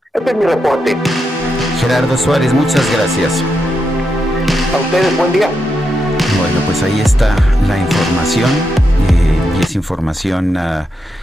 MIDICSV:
0, 0, Header, 1, 3, 480
1, 0, Start_track
1, 0, Key_signature, 1, "minor"
1, 0, Tempo, 428571
1, 220, Time_signature, 4, 2, 24, 8
1, 10848, End_track
2, 0, Start_track
2, 0, Title_t, "Supersaw synth"
2, 0, Program_c, 0, 81
2, 220, Note_on_c, 0, 52, 80
2, 221, Note_on_c, 0, 59, 73
2, 221, Note_on_c, 0, 67, 87
2, 2121, Note_off_c, 0, 59, 0
2, 2121, Note_off_c, 0, 67, 0
2, 2140, Note_on_c, 0, 60, 74
2, 2140, Note_on_c, 0, 69, 87
2, 4041, Note_off_c, 0, 60, 0
2, 4041, Note_off_c, 0, 69, 0
2, 4059, Note_on_c, 0, 67, 89
2, 4060, Note_on_c, 0, 60, 72
2, 5935, Note_off_c, 0, 52, 0
2, 5961, Note_off_c, 0, 60, 0
2, 5961, Note_off_c, 0, 67, 0
2, 5980, Note_on_c, 0, 50, 77
2, 5980, Note_on_c, 0, 57, 72
2, 5980, Note_on_c, 0, 66, 89
2, 7881, Note_off_c, 0, 50, 0
2, 7881, Note_off_c, 0, 57, 0
2, 7881, Note_off_c, 0, 66, 0
2, 7901, Note_on_c, 0, 52, 78
2, 7901, Note_on_c, 0, 59, 74
2, 7901, Note_on_c, 0, 67, 88
2, 9801, Note_off_c, 0, 59, 0
2, 9801, Note_off_c, 0, 67, 0
2, 9820, Note_on_c, 0, 69, 86
2, 10848, Note_off_c, 0, 52, 0
2, 10848, Note_off_c, 0, 69, 0
2, 10848, End_track
3, 0, Start_track
3, 0, Title_t, "Drums"
3, 1180, Note_on_c, 9, 38, 114
3, 1292, Note_off_c, 9, 38, 0
3, 1781, Note_on_c, 9, 38, 36
3, 1893, Note_off_c, 9, 38, 0
3, 3100, Note_on_c, 9, 38, 119
3, 3212, Note_off_c, 9, 38, 0
3, 5020, Note_on_c, 9, 38, 122
3, 5132, Note_off_c, 9, 38, 0
3, 5621, Note_on_c, 9, 38, 37
3, 5733, Note_off_c, 9, 38, 0
3, 6940, Note_on_c, 9, 38, 122
3, 7052, Note_off_c, 9, 38, 0
3, 7900, Note_on_c, 9, 36, 116
3, 8012, Note_off_c, 9, 36, 0
3, 8261, Note_on_c, 9, 36, 103
3, 8373, Note_off_c, 9, 36, 0
3, 8860, Note_on_c, 9, 38, 118
3, 8972, Note_off_c, 9, 38, 0
3, 9462, Note_on_c, 9, 38, 35
3, 9574, Note_off_c, 9, 38, 0
3, 9820, Note_on_c, 9, 36, 114
3, 9932, Note_off_c, 9, 36, 0
3, 10181, Note_on_c, 9, 36, 97
3, 10293, Note_off_c, 9, 36, 0
3, 10780, Note_on_c, 9, 38, 111
3, 10848, Note_off_c, 9, 38, 0
3, 10848, End_track
0, 0, End_of_file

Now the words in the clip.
Este es mi reporte. Gerardo Suárez, muchas gracias. A ustedes, buen día. Bueno, pues ahí está la información eh, y es información ah,